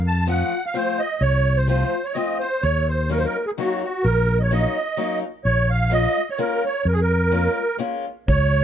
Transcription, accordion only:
0.07 0.27 A5 medium
0.29 0.65 F#5 medium
0.66 0.76 F5 medium
0.76 1.00 C5 medium
0.99 1.22 D#5 medium
1.21 1.58 C#5 medium
1.57 1.67 C5 medium
1.69 2.06 C5 medium
2.05 2.16 C#5 medium
2.14 2.38 D#5 medium
2.39 2.63 C5 medium
2.62 2.89 C#5 medium
2.88 3.12 C5 medium
3.11 3.18 A#4 medium
3.18 3.26 C5 medium
3.25 3.45 A#4 medium
3.46 3.51 G#4 medium
3.59 3.82 F#4 medium
3.83 4.06 F#4 medium
4.04 4.38 A#4 medium
4.40 4.53 C#5 medium
4.40 4.42 D#5 soft
4.52 5.19 D#5 medium
5.45 5.70 C#5 medium
5.70 5.93 F5 medium
5.93 6.29 D#5 loud
6.30 6.40 C#5 medium
6.39 6.64 A#4 medium
6.65 6.87 C#5 medium
6.88 6.94 A#4 medium
6.93 7.00 G#4 medium
7.01 7.77 A#4 medium
8.29 8.63 C#5 medium

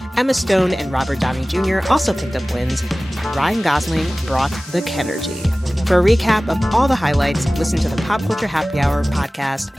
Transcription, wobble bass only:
0.00 0.15 D2 loud
0.37 1.84 D2 loud
1.85 2.05 D2 medium
2.06 3.53 D2 loud
3.75 4.60 D2 loud
5.44 6.91 D2 loud
7.14 8.20 D2 loud
8.19 8.30 A2 loud
8.83 9.23 D2 loud

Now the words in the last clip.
Emma Stone and Robert Downey Jr. also picked up wins, and Ryan Gosling brought the Kenergy. For a recap of all the highlights, listen to the Pop Culture Happy Hour podcast